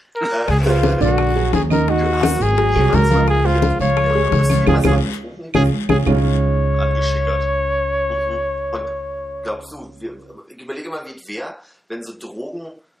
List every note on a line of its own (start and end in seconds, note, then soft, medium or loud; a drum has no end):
0.16 0.47 A#4 medium
0.48 0.97 C#2 medium
0.48 0.58 G#4 medium
0.48 high bongo medium
0.48 high conga soft
0.48 long guiro medium
0.48 claves medium
0.66 0.94 G#3 medium
0.66 1.00 F4 medium
0.66 0.95 G#4 medium
0.66 0.95 C5 medium
0.66 high bongo soft
0.66 high conga soft
0.83 high bongo medium
0.83 high conga medium
0.83 short guiro medium
1.01 1.49 A#1 medium
1.01 1.29 D3 medium
1.01 1.30 D4 medium
1.01 1.51 F#4 medium
1.01 1.30 D5 medium
1.01 high bongo soft
1.01 high conga soft
1.01 short guiro medium
1.18 high bongo medium
1.18 high conga soft
1.18 long guiro medium
1.18 claves medium
1.36 1.64 F#3 medium
1.36 1.65 F#4 medium
1.36 1.65 G#4 medium
1.36 high conga soft
1.53 2.35 D#2 medium
1.53 1.62 G#4 medium
1.53 high bongo medium
1.53 low bongo medium
1.53 high conga medium
1.53 short guiro medium
1.70 1.85 D#3 medium
1.70 1.85 D#4 medium
1.70 1.91 A#4 medium
1.70 1.85 D#5 medium
1.70 high bongo soft
1.70 high conga medium
1.70 short guiro medium
1.70 claves medium
1.88 2.17 D#3 medium
1.88 2.17 D#4 medium
1.88 2.44 F#4 medium
1.88 2.17 D#5 medium
1.88 high bongo medium
1.88 long guiro medium
2.06 high bongo soft
2.06 high conga soft
2.23 2.52 F#3 medium
2.23 2.52 F#4 medium
2.23 2.52 A#4 medium
2.23 high bongo medium
2.23 high conga loud
2.23 short guiro medium
2.23 claves medium
2.40 2.73 G#1 medium
2.40 2.96 G#4 loud
2.40 high bongo soft
2.40 high conga soft
2.40 short guiro medium
2.57 2.72 F#3 medium
2.57 2.72 F#4 medium
2.57 2.72 G#4 medium
2.57 high bongo medium
2.57 high conga soft
2.57 long guiro medium
2.76 2.92 C2 medium
2.76 3.04 F#3 medium
2.76 3.04 F#4 medium
2.76 3.04 G#4 medium
2.76 high conga soft
2.76 claves medium
2.93 3.74 C#2 medium
2.93 3.28 A#4 medium
2.93 high bongo medium
2.93 low bongo medium
2.93 high conga medium
2.93 short guiro medium
3.10 3.39 F3 medium
3.10 3.39 F4 medium
3.10 3.39 F5 medium
3.10 high bongo soft
3.10 high conga medium
3.10 short guiro medium
3.28 3.47 G#4 medium
3.28 high bongo medium
3.28 long guiro medium
3.28 claves medium
3.44 3.73 G#3 medium
3.44 3.80 F4 medium
3.44 3.74 G#4 medium
3.44 3.74 C5 medium
3.44 high bongo soft
3.44 high conga soft
3.62 high bongo medium
3.62 high conga loud
3.62 short guiro medium
3.79 4.28 C#2 medium
3.79 4.08 F3 medium
3.79 4.09 F4 medium
3.79 4.64 C#5 loud
3.79 4.09 F5 medium
3.79 high bongo soft
3.79 high conga soft
3.79 short guiro medium
3.97 high bongo medium
3.97 high conga soft
3.97 long guiro medium
3.97 claves medium
4.15 4.44 G#3 medium
4.15 4.44 G#4 medium
4.15 4.44 C#5 medium
4.15 high conga soft
4.32 4.64 C#2 medium
4.32 high bongo medium
4.32 low bongo medium
4.32 high conga medium
4.32 short guiro medium
4.50 4.64 F3 medium
4.50 4.64 F4 medium
4.50 4.65 F5 medium
4.50 high bongo soft
4.50 high conga medium
4.50 short guiro medium
4.50 claves medium
4.67 4.80 C#2 medium
4.67 4.78 C#4 loud
4.67 4.79 F4 loud
4.67 4.78 G#4 medium
4.67 4.76 G#4 medium
4.67 low bongo loud
4.67 high conga medium
4.67 long guiro medium
4.67 claves medium
4.84 4.97 C#2 medium
4.84 4.96 C#4 medium
4.84 4.96 F4 medium
4.84 4.96 G#4 medium
4.84 4.94 G#4 medium
4.84 low bongo loud
4.84 high conga loud
4.84 long guiro medium
4.84 claves loud
5.54 5.67 C#2 loud
5.54 5.66 C#4 medium
5.54 5.65 F4 loud
5.54 5.66 G#4 loud
5.54 5.63 G#4 medium
5.54 low bongo loud
5.54 high conga medium
5.54 long guiro medium
5.54 claves loud
5.89 6.02 C#2 medium
5.89 6.00 C#4 medium
5.89 6.01 F4 medium
5.89 5.98 G#4 medium
5.89 6.01 G#4 medium
5.89 low bongo medium
5.89 high conga loud
5.89 long guiro medium
5.89 claves medium
6.06 10.32 C#2 medium
6.06 10.32 C#3 medium
6.06 10.32 G#3 medium
6.06 10.32 C#4 medium
6.06 10.32 D#4 medium
6.06 10.32 F4 loud
6.06 9.62 C#5 medium
6.06 low bongo medium
6.06 low conga medium
6.06 long guiro medium
6.06 claves medium